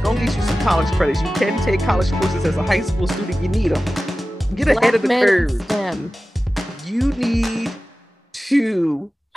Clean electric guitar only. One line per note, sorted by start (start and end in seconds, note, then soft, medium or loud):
0.16 0.24 B3 medium
0.70 0.81 F#3 medium
0.92 0.97 F#3 loud
1.25 1.35 F#4 medium
1.36 1.46 F#3 medium
1.47 1.55 C#4 medium
1.57 1.66 F#3 medium
1.90 1.98 A3 medium
2.44 2.55 E3 medium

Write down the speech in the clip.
Go and get you some college credits. You can take college courses as a high school student. You need them. Get ahead of the curve. STEM. You need to